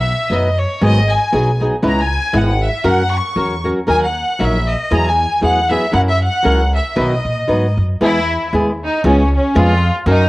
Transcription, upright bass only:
0.00 0.12 B1 medium
0.30 0.64 F#2 medium
0.81 1.15 G#1 medium
1.33 1.66 B1 medium
1.83 2.16 C#2 medium
2.34 2.67 G#1 loud
2.84 3.18 F#2 loud
3.36 3.70 E2 medium
3.88 4.22 D#2 medium
4.40 4.74 A#1 medium
4.91 5.24 E2 loud
5.43 5.76 E2 medium
5.93 6.27 F#2 loud
6.45 6.78 C#2 medium
6.97 7.15 B1 medium
7.25 7.46 A#2 medium
7.49 7.74 G#2 medium
7.77 7.99 F#2 medium
8.01 8.35 E2 medium
8.53 8.87 D#2 medium
9.04 9.38 C#2 loud
9.56 9.89 F2 loud
10.06 10.29 F#2 loud

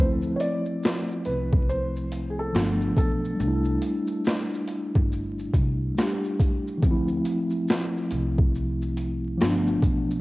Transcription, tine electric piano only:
0.00 2.48 F3 medium
0.00 2.50 A3 medium
0.00 2.52 C4 medium
0.05 2.54 E4 medium
2.53 3.39 F3 medium
2.53 3.38 A3 medium
2.57 3.41 B3 medium
2.57 3.42 D4 medium
3.34 5.90 G3 medium
3.39 5.92 A3 medium
3.43 5.95 D4 medium
3.48 5.97 E4 medium
5.95 6.82 G3 medium
5.95 6.81 A3 medium
5.99 6.84 D4 medium
5.99 6.85 G4 medium
6.77 6.88 E3 medium
6.82 9.36 F3 medium
6.82 9.35 A3 medium
6.86 9.38 C4 medium
6.91 9.40 E4 medium
9.37 10.20 F3 medium
9.37 10.20 A3 medium
9.42 10.20 B3 medium
9.42 10.20 D4 medium

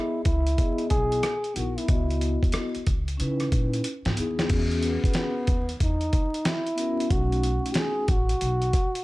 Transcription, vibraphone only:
0.00 0.18 B3 medium
0.00 0.20 E4 medium
0.00 0.24 G#4 medium
0.00 0.19 D#5 medium
0.56 1.24 B3 medium
0.56 1.25 E4 medium
0.56 1.26 G#4 medium
0.56 1.25 D#5 medium
1.54 1.80 B3 medium
1.54 1.81 D#4 medium
1.54 1.81 E4 medium
1.54 1.82 A#4 medium
1.86 2.79 B3 medium
1.86 2.80 E4 medium
1.86 2.80 D#5 medium
1.90 2.81 F#4 medium
3.17 3.85 C#4 medium
3.17 3.85 D#4 medium
3.17 3.86 E4 medium
3.17 3.87 B4 medium
4.14 4.41 B3 medium
4.14 4.42 D#4 medium
4.14 4.42 E4 medium
4.19 4.43 G#4 medium
4.47 5.40 B3 medium
4.47 5.40 C#4 medium
4.47 5.41 F#4 medium
4.47 5.41 G#4 medium
6.75 7.02 B3 medium
6.75 7.03 C#4 medium
6.75 7.03 F#4 medium
6.80 7.04 A#4 medium
7.08 8.00 A3 medium
7.08 8.01 C#4 medium
7.08 8.02 D#4 medium
7.08 8.02 F#4 medium

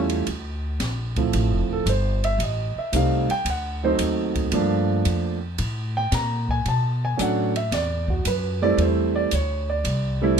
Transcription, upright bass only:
0.00 0.26 E2 loud
0.27 0.79 D2 medium
0.80 1.32 A#1 medium
1.34 1.51 A1 medium
1.51 1.68 F1 medium
1.69 1.85 D1 medium
1.86 2.38 G1 medium
2.38 2.73 A1 medium
2.76 muted upright bass stroke soft
2.92 3.27 C2 medium
3.30 muted upright bass stroke soft
3.45 3.97 D2 medium
3.99 4.51 D#2 medium
4.52 5.04 G2 medium
5.05 5.57 F2 medium
5.59 6.10 A2 medium
6.12 6.64 A#2 medium
6.66 7.17 B2 medium
7.19 7.70 A2 medium
7.71 8.23 E2 medium
8.25 8.77 F#2 medium
8.78 9.29 E2 medium
9.32 9.83 D2 medium
9.84 10.36 C2 medium

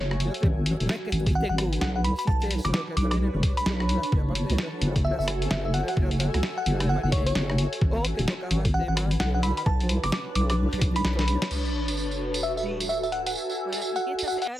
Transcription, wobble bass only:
0.00 0.29 F#1 loud
0.43 0.75 G#1 loud
0.80 0.87 D#1 medium
1.12 1.45 G#1 loud
1.50 1.78 G#1 medium
1.81 2.14 B1 loud
2.28 2.60 B1 medium
2.65 2.72 F#1 medium
2.97 3.29 B1 loud
3.34 3.41 F#1 medium
3.66 3.98 B1 medium
4.12 4.45 F#1 loud
4.50 4.56 C#2 medium
4.81 5.14 F#1 loud
5.19 5.47 F#1 medium
5.51 5.83 F#1 loud
5.97 6.29 F#1 medium
6.34 6.41 C#2 medium
6.66 6.98 F#1 loud
7.03 7.32 F#1 medium
7.35 7.68 F#1 loud
7.81 8.14 G#1 loud
8.19 8.26 D#1 medium
8.51 8.83 G#1 medium
8.88 9.17 G#1 medium
9.20 9.52 B1 loud
9.66 9.98 B1 loud
10.03 10.10 F#1 medium
10.35 10.68 B1 loud
10.73 11.01 B1 medium
11.04 11.37 B1 loud

